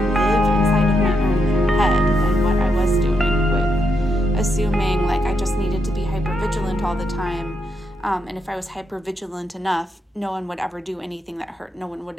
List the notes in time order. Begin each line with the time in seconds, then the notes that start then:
Already playing: F1 D#3 G#3 C4 D#4 F4 G4 C5
0.16 G#4
1.69 D#5
3.21 F5
4.74 G#4
6.26 A#4
7.26 G#4